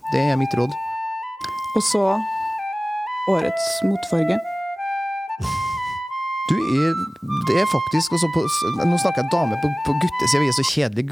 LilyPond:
\new Staff \with { instrumentName = "Flute" } { \time 4/4 \key a \minor \tempo 4 = 90 a''8 g''8 a''8. b''16 c'''8. b''16 a''8. g''16 | gis''8 b''8 e''8. f''16 e''8 f''8 g''8. a''16 | c'''8 b''8 c'''8. d'''16 e'''8. d'''16 c'''8. a''16 | b''8 d'''8 g''8. a''16 g''8 a''8 b''8. c'''16 | }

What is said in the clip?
Det er mitt råd. Og så årets motfarge. Du, er, det er faktisk også på, Nå snakker jeg dame på, på guttesida. Vi er så kjedelige.